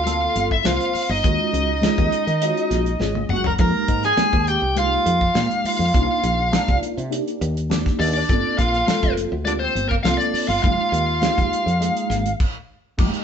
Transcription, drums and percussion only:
0.06 closed hi-hat, muted conga, high conga
0.36 closed hi-hat
0.51 kick
0.64 snare, closed hi-hat, high conga
0.81 closed hi-hat
0.94 open hi-hat, muted conga
1.24 kick, closed hi-hat, muted conga
1.52 closed hi-hat, muted conga
1.82 snare, closed hi-hat, high conga
1.98 kick, closed hi-hat
2.12 closed hi-hat
2.28 closed hi-hat
2.41 closed hi-hat, muted conga
2.57 closed hi-hat
2.71 snare, closed hi-hat
2.86 closed hi-hat
2.99 snare, high conga
3.15 high tom
3.29 mid tom
3.44 floor tom
3.58 kick, closed hi-hat
3.88 kick, closed hi-hat, muted conga
4.03 snare, closed hi-hat
4.17 snare, closed hi-hat, high conga
4.33 kick, closed hi-hat
4.47 closed hi-hat
4.76 closed hi-hat, muted conga, high conga
5.06 closed hi-hat
5.21 kick
5.35 snare, closed hi-hat, high conga
5.51 closed hi-hat
5.64 open hi-hat, muted conga
5.94 kick, closed hi-hat
6.23 closed hi-hat, muted conga
6.52 snare, closed hi-hat, high conga
6.68 kick, closed hi-hat
6.83 closed hi-hat
6.98 closed hi-hat
7.11 closed hi-hat, muted conga
7.28 closed hi-hat
7.42 closed hi-hat
7.57 closed hi-hat
7.70 snare, closed hi-hat, high conga
7.86 kick, snare
7.99 open hi-hat, muted conga
8.29 kick, closed hi-hat
8.58 kick, snare, closed hi-hat, muted conga
8.74 closed hi-hat
8.87 snare, closed hi-hat, high conga
9.03 kick, closed hi-hat
9.17 closed hi-hat
9.45 closed hi-hat, muted conga, high conga
9.76 closed hi-hat
9.91 kick
10.05 snare, closed hi-hat, high conga
10.21 closed hi-hat
10.34 open hi-hat, muted conga
10.64 kick, closed hi-hat
10.93 closed hi-hat, muted conga
11.22 snare, closed hi-hat, high conga
11.38 kick, closed hi-hat
11.53 closed hi-hat
11.68 closed hi-hat
11.81 closed hi-hat, muted conga
11.97 closed hi-hat
12.11 snare, closed hi-hat
12.26 closed hi-hat
12.40 kick, crash
12.98 kick, crash, muted conga
13.14 closed hi-hat

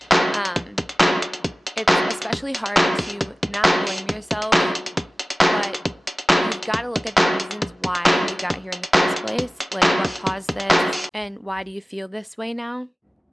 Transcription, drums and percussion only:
0.01 closed hi-hat
0.12 snare, clap, closed hi-hat
0.34 closed hi-hat
0.45 closed hi-hat
0.56 kick, closed hi-hat
0.78 kick, closed hi-hat
0.89 closed hi-hat
1.00 snare, clap, closed hi-hat
1.22 closed hi-hat
1.33 closed hi-hat
1.44 kick, closed hi-hat
1.67 closed hi-hat
1.78 closed hi-hat
1.89 snare, clap, closed hi-hat
2.10 closed hi-hat
2.22 closed hi-hat
2.33 kick, closed hi-hat
2.55 closed hi-hat
2.66 closed hi-hat
2.77 snare, clap, closed hi-hat
2.99 kick, open hi-hat
3.10 closed hi-hat
3.21 kick, closed hi-hat
3.43 kick, closed hi-hat
3.54 closed hi-hat
3.65 snare, clap, closed hi-hat
3.87 open hi-hat
3.98 closed hi-hat
4.09 kick, closed hi-hat
4.31 kick, closed hi-hat
4.42 closed hi-hat
4.53 snare, clap, closed hi-hat
4.75 closed hi-hat
4.86 closed hi-hat
4.97 kick, closed hi-hat
5.19 closed hi-hat
5.30 closed hi-hat
5.41 snare, clap, closed hi-hat
5.63 closed hi-hat
5.74 closed hi-hat
5.85 kick, closed hi-hat
6.07 closed hi-hat
6.19 closed hi-hat
6.29 snare, clap, closed hi-hat
6.52 closed hi-hat
6.63 closed hi-hat
6.74 kick, closed hi-hat
6.96 kick, closed hi-hat
7.07 closed hi-hat
7.18 snare, clap, closed hi-hat
7.40 closed hi-hat
7.51 closed hi-hat
7.62 kick, closed hi-hat
7.84 kick, closed hi-hat
7.95 closed hi-hat
8.06 snare, clap, closed hi-hat
8.28 closed hi-hat
8.39 closed hi-hat
8.50 kick, closed hi-hat
8.72 closed hi-hat
8.83 closed hi-hat
8.94 snare, clap, closed hi-hat
9.16 closed hi-hat
9.28 closed hi-hat
9.39 kick, closed hi-hat
9.60 closed hi-hat
9.72 closed hi-hat
9.82 snare, clap, closed hi-hat
10.05 kick, open hi-hat
10.16 closed hi-hat
10.27 kick, closed hi-hat
10.49 kick, closed hi-hat
10.60 closed hi-hat
10.71 snare, clap, closed hi-hat
10.93 open hi-hat
11.04 closed hi-hat

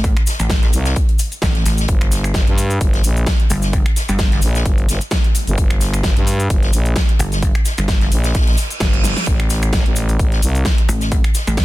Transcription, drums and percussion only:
0.04 kick, closed hi-hat, cabasa
0.17 finger snap, closed hi-hat
0.27 snare, closed hi-hat, open hi-hat, cabasa
0.39 finger snap, closed hi-hat, cabasa
0.50 kick, snare, closed hi-hat, cabasa
0.63 snare, closed hi-hat
0.73 closed hi-hat, open hi-hat, cabasa
0.85 snare, closed hi-hat, cabasa
0.96 kick, closed hi-hat, cabasa
1.08 closed hi-hat
1.19 closed hi-hat, open hi-hat, cabasa
1.32 closed hi-hat, cabasa
1.42 kick, snare, closed hi-hat, cabasa
1.55 snare, closed hi-hat
1.66 snare, closed hi-hat, open hi-hat, cabasa
1.78 snare, closed hi-hat, cabasa
1.88 kick, closed hi-hat, cabasa
2.01 finger snap, closed hi-hat
2.12 snare, closed hi-hat, open hi-hat, cabasa
2.24 finger snap, closed hi-hat, cabasa
2.34 kick, snare, closed hi-hat, cabasa
2.36 snare
2.47 closed hi-hat
2.58 closed hi-hat, open hi-hat, cabasa
2.70 closed hi-hat, cabasa
2.81 kick, closed hi-hat, cabasa
2.94 snare, closed hi-hat
3.04 closed hi-hat, open hi-hat, cabasa
3.17 closed hi-hat, cabasa
3.26 kick, snare, closed hi-hat, cabasa
3.40 closed hi-hat
3.50 closed hi-hat, open hi-hat, cabasa
3.62 snare, closed hi-hat, cabasa
3.73 kick, closed hi-hat, cabasa
3.86 finger snap, closed hi-hat
3.96 snare, closed hi-hat, open hi-hat, cabasa
4.09 finger snap, closed hi-hat, cabasa
4.19 kick, snare, closed hi-hat, cabasa
4.31 snare, closed hi-hat
4.42 closed hi-hat, open hi-hat, cabasa
4.55 snare, closed hi-hat, cabasa
4.65 kick, closed hi-hat, cabasa
4.78 closed hi-hat
4.89 snare, closed hi-hat, open hi-hat, cabasa
5.01 closed hi-hat, cabasa
5.11 kick, snare, closed hi-hat, cabasa
5.24 closed hi-hat
5.35 closed hi-hat, open hi-hat, cabasa
5.47 closed hi-hat, cabasa
5.57 kick, closed hi-hat, cabasa
5.70 finger snap, closed hi-hat
5.80 snare, closed hi-hat, open hi-hat, cabasa
5.94 finger snap, closed hi-hat, cabasa
6.03 kick, snare, closed hi-hat, cabasa
6.17 closed hi-hat
6.27 closed hi-hat, open hi-hat, cabasa
6.40 closed hi-hat, cabasa
6.50 kick, closed hi-hat, cabasa
6.63 snare, closed hi-hat
6.73 closed hi-hat, open hi-hat, cabasa
6.85 closed hi-hat, cabasa
6.96 kick, snare, closed hi-hat, cabasa
7.09 closed hi-hat
7.19 closed hi-hat, open hi-hat, cabasa
7.32 snare, closed hi-hat, cabasa
7.42 kick, closed hi-hat, cabasa
7.55 finger snap, closed hi-hat
7.65 snare, closed hi-hat, open hi-hat, cabasa
7.78 finger snap, closed hi-hat, cabasa
7.88 kick, snare, closed hi-hat, cabasa
8.01 snare, closed hi-hat
8.12 closed hi-hat, open hi-hat, cabasa
8.24 snare, closed hi-hat, cabasa
8.34 kick, snare, closed hi-hat, cabasa
8.41 snare, closed hi-hat
8.47 snare, closed hi-hat
8.52 snare, closed hi-hat
8.57 closed hi-hat, open hi-hat, cabasa
8.70 closed hi-hat, cabasa
8.80 kick, snare, closed hi-hat, cabasa
8.94 closed hi-hat
9.03 snare, closed hi-hat, open hi-hat, cabasa
9.17 snare, closed hi-hat, cabasa
9.27 kick, closed hi-hat, cabasa
9.40 finger snap, closed hi-hat
9.50 snare, closed hi-hat, open hi-hat, cabasa
9.62 finger snap, closed hi-hat, cabasa
9.73 kick, snare, closed hi-hat, cabasa
9.86 closed hi-hat
9.96 closed hi-hat, open hi-hat, cabasa
10.09 closed hi-hat, cabasa
10.19 kick, closed hi-hat, cabasa
10.32 snare, closed hi-hat
10.42 closed hi-hat, open hi-hat, cabasa
10.55 closed hi-hat, cabasa
10.65 kick, snare, closed hi-hat, cabasa
10.78 closed hi-hat
10.89 closed hi-hat, open hi-hat, cabasa
11.00 snare, closed hi-hat, cabasa
11.12 kick, closed hi-hat, cabasa
11.24 finger snap, closed hi-hat
11.34 snare, closed hi-hat, open hi-hat, cabasa
11.47 finger snap, closed hi-hat, cabasa
11.57 kick, snare, closed hi-hat, cabasa

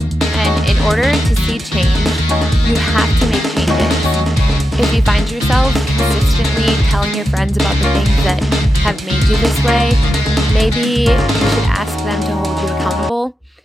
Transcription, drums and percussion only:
0.11 closed hi-hat
0.21 snare, closed hi-hat, ride
0.33 closed hi-hat, ride, high bongo
0.44 closed hi-hat, ride, high conga
0.57 snare, closed hi-hat, high bongo
0.67 kick, closed hi-hat, ride
0.80 snare
0.90 closed hi-hat, ride, high bongo
1.02 snare, closed hi-hat, high conga
1.13 snare, closed hi-hat, ride, high bongo
1.26 kick
1.36 closed hi-hat, ride
1.49 closed hi-hat, ride, high bongo, low conga
1.59 closed hi-hat, ride
1.71 high bongo, high conga
1.83 kick, closed hi-hat, ride, low conga
1.95 snare, closed hi-hat
2.05 snare, closed hi-hat, open hi-hat, high bongo
2.18 closed hi-hat, ride
2.29 closed hi-hat, ride, high bongo, high conga
2.41 snare, closed hi-hat
2.52 kick, closed hi-hat, ride
2.64 high bongo
2.75 snare, closed hi-hat, ride
2.87 snare, closed hi-hat, high bongo, high conga
2.98 snare, closed hi-hat, ride
3.11 kick
3.21 snare, closed hi-hat, ride, high bongo
3.33 snare, closed hi-hat, ride, low conga
3.44 snare, closed hi-hat, ride, high bongo
3.57 snare, closed hi-hat, ride, high conga
3.68 snare, closed hi-hat, ride, low conga
3.80 snare, closed hi-hat, ride, high bongo
3.91 snare, closed hi-hat, ride
4.03 closed hi-hat, ride, high bongo
4.13 closed hi-hat, ride, high conga
4.26 snare, closed hi-hat
4.37 kick, closed hi-hat, ride
4.48 snare, high bongo
4.60 closed hi-hat, ride
4.71 snare, closed hi-hat, high conga
4.83 snare, closed hi-hat, ride, high bongo
4.95 kick
5.06 kick, closed hi-hat, ride, high bongo
5.18 snare, closed hi-hat, low conga
5.29 closed hi-hat, ride
5.41 high bongo, high conga
5.52 kick, closed hi-hat, ride, low conga
5.64 snare, closed hi-hat, high bongo
5.75 snare, closed hi-hat, open hi-hat
5.88 closed hi-hat, ride
5.98 closed hi-hat, ride, high bongo, high conga
6.11 snare, closed hi-hat
6.21 kick, closed hi-hat, ride, high bongo
6.45 snare, closed hi-hat, ride
6.56 snare, closed hi-hat, high bongo, high conga
6.68 snare, closed hi-hat, ride
6.80 kick, high bongo
6.91 closed hi-hat, ride
7.03 closed hi-hat, low conga
7.13 closed hi-hat, ride, high bongo
7.25 closed hi-hat, ride, high conga
7.36 closed hi-hat, high bongo, low conga
7.49 closed hi-hat
7.60 snare, closed hi-hat, ride
7.72 closed hi-hat, ride, high bongo
7.83 closed hi-hat, ride, high conga
7.95 snare, closed hi-hat, high bongo
8.06 kick, closed hi-hat, ride
8.18 snare
8.29 closed hi-hat, ride, high bongo
8.41 snare, closed hi-hat, high conga
8.52 snare, closed hi-hat, ride, high bongo
8.64 kick
8.75 closed hi-hat, ride
8.87 closed hi-hat, ride, high bongo, low conga
8.98 closed hi-hat, ride
9.10 high bongo, high conga
9.21 kick, closed hi-hat, ride, low conga
9.34 snare, closed hi-hat
9.44 snare, closed hi-hat, open hi-hat, high bongo
9.57 closed hi-hat, ride
9.68 closed hi-hat, high bongo, high conga
9.80 closed hi-hat
9.91 kick, closed hi-hat, ride
10.03 closed hi-hat, high bongo
10.14 snare, closed hi-hat, ride
10.25 snare, closed hi-hat, high bongo, high conga
10.37 snare, closed hi-hat, ride
10.49 kick, closed hi-hat
10.59 closed hi-hat, ride, high bongo
10.71 closed hi-hat, low conga
10.83 closed hi-hat, ride, high bongo
10.95 closed hi-hat, ride, high conga
11.06 kick, closed hi-hat, ride, low conga
11.18 snare, closed hi-hat, high bongo
11.29 snare, closed hi-hat, ride
11.35 snare, ride
11.41 snare, closed hi-hat, ride, high bongo
11.47 snare, ride
11.52 snare, closed hi-hat, ride, high conga
11.64 kick, closed hi-hat
11.75 closed hi-hat, ride
11.87 snare, high bongo
11.98 closed hi-hat, ride
12.10 snare, closed hi-hat, high conga
12.21 closed hi-hat, ride, high bongo
12.45 closed hi-hat, ride, high bongo
12.57 snare, closed hi-hat
12.67 closed hi-hat, ride
12.79 snare, closed hi-hat, high bongo, high conga
12.91 closed hi-hat, ride, low conga
13.03 snare, closed hi-hat, high bongo

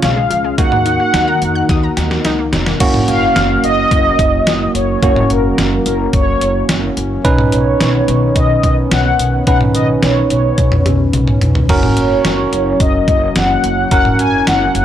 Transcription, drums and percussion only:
0.02 snare, closed hi-hat
0.31 closed hi-hat
0.58 kick, closed hi-hat
0.72 mid tom
0.86 closed hi-hat
1.14 snare, closed hi-hat
1.42 closed hi-hat
1.69 kick, snare, closed hi-hat
1.97 snare, closed hi-hat
2.11 snare
2.25 snare, closed hi-hat
2.53 snare, closed hi-hat
2.66 snare
2.80 kick, closed hi-hat, crash
2.94 mid tom
3.08 closed hi-hat
3.36 snare, closed hi-hat
3.64 closed hi-hat
3.91 kick, closed hi-hat
4.19 kick, closed hi-hat
4.47 snare, closed hi-hat
4.75 closed hi-hat
5.03 kick, closed hi-hat
5.16 mid tom
5.30 closed hi-hat
5.58 snare, closed hi-hat
5.86 closed hi-hat
6.13 kick, closed hi-hat
6.41 closed hi-hat
6.69 snare, closed hi-hat
6.97 closed hi-hat
7.25 kick, closed hi-hat
7.38 mid tom
7.52 closed hi-hat
7.81 snare, closed hi-hat
8.08 closed hi-hat
8.36 kick, closed hi-hat
8.63 kick, closed hi-hat
8.91 snare, closed hi-hat
9.19 closed hi-hat
9.47 kick, closed hi-hat
9.61 mid tom
9.75 closed hi-hat
10.03 snare, closed hi-hat
10.30 closed hi-hat
10.58 kick, closed hi-hat
10.72 mid tom
10.86 closed hi-hat, mid tom, cowbell
11.13 closed hi-hat, high tom
11.28 mid tom
11.41 closed hi-hat, mid tom
11.55 floor tom
11.69 kick, crash
11.83 mid tom
11.97 closed hi-hat
12.25 snare, closed hi-hat
12.53 closed hi-hat
12.80 kick, closed hi-hat
13.08 kick, closed hi-hat
13.36 snare, closed hi-hat
13.64 closed hi-hat
13.91 kick, closed hi-hat
14.05 mid tom
14.19 closed hi-hat
14.47 snare, closed hi-hat
14.75 closed hi-hat

